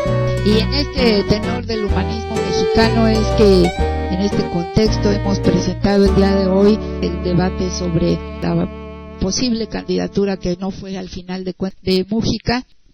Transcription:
Already playing: C#5
0.04 B1 B2 F#3 A3 D#4 F#4 B4
0.37 B4
0.51 B2 F#3 A3 D#4 F#4 B4
0.97 F#1 B2 F#3 A3 D#4 F#4 B4
1.27 A3 D#4 F#4
1.43 B2 F#3 A3 D#4 F#4 A4 B4
1.73 F#4
1.89 E2 E3 G3 D4 E4 G4 B4
2.35 E3 G3 D4 E4 A4 B4
2.81 B1 E3 G3 D4 E4 B4
3.13 D4 E4 B4 D5
3.31 E3 G3 D4 E4 B4
3.64 G5
3.79 D#2 D#3 A#3 C#4 D#4 G4 A#4
4.31 D#3 A#3 C#4 G4 A#4
4.78 F#5
4.86 A#1 D#3 A#3 C#4 D#4 G4 A#4
5.24 C#4 G4 A#4
5.44 D#3 A#3 C#4 D#4 G4 A#4
5.83 C#4
6.05 D2 D3 F#3 A3 F#4 D5
6.11 A4

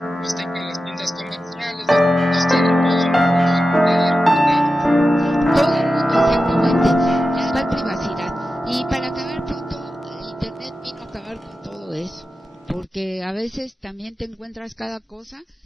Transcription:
Already playing: F2 F3 A3 C4 A4 C5 F5
1.89 F1 F2 D5
2.51 F3 A3 C4 C5
3.14 F1 F2 F5
3.73 F3 A3 D#4
4.26 A#0 A#1 A5
4.85 F3 A#3 D4
5.46 C1 C2
6.13 E3 A#3 G4 E5
6.29 F1
6.38 C2
6.47 F3
6.56 A3
6.65 C4
6.74 F4
6.81 F5

